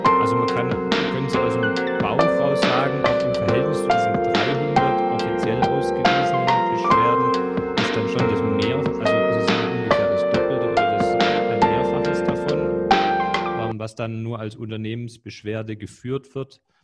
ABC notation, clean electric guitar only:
X:1
M:4/4
L:1/8
Q:"Swing 16ths" 1/4=70
K:Dphr
V:1 name="Clean electric guitar" clef=bass
[^F,,C] ^F, B, [F,B,C] F,2 F,2 | [G,,C] F, B, [F,B,C] F,2 F,2 | [^F,,C] ^F, B, [F,B,C] F,2 F,2 | [G,,C] F, B, [F,B,C] F,2 F,2 |]